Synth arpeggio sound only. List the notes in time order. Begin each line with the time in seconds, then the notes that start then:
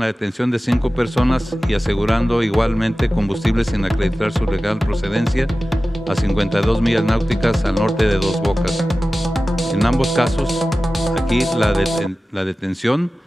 0.72 E3
0.84 E3
0.95 E3
1.07 E3
1.18 G3
1.29 F3
1.40 E3
1.52 E3
1.63 F3
1.75 E3
1.86 E3
1.98 E3
2.08 E4
2.20 F3
2.31 E3
2.43 E3
2.54 E3
2.66 E3
2.77 E3
2.88 E3
2.99 G3
3.11 F3
3.22 E3
3.34 E3
3.45 F3
3.57 E3
3.68 E3
3.79 E3
3.90 E4
4.02 F3
4.13 E3
4.25 E3
4.36 E3
4.47 E3
4.58 E3
4.70 E3
4.81 G3
4.93 F3
5.04 E3
5.16 E3
5.27 F3
5.38 E3
5.49 E3
5.61 E3
5.72 E4
5.84 F3
5.95 E3
6.07 E3
6.18 E3
6.29 E3
6.40 E3
6.52 E3
6.63 G3
6.75 F3
6.86 E3
6.98 E3
7.08 F3
7.20 E3
7.31 G3
7.43 E3
7.54 F3
7.66 E4
7.77 F3
7.88 E3
7.99 E3
8.11 E3
8.22 E3
8.34 E3
8.45 G3
8.57 F3
8.68 E3
8.79 E3
8.90 F3
9.02 E3
9.13 E3
9.25 E3
9.36 C4
9.47 F3
9.58 E3
9.70 E3
9.81 E3
9.93 E3
10.04 E3
10.16 E3
10.26 G3
10.38 F3
10.49 E3
10.61 E3
10.72 F3
10.84 E3
10.95 E3
11.06 E3
11.17 C4
11.29 F3
11.40 E3
11.52 E3
11.63 E3
11.75 E3
11.86 E3
11.98 E3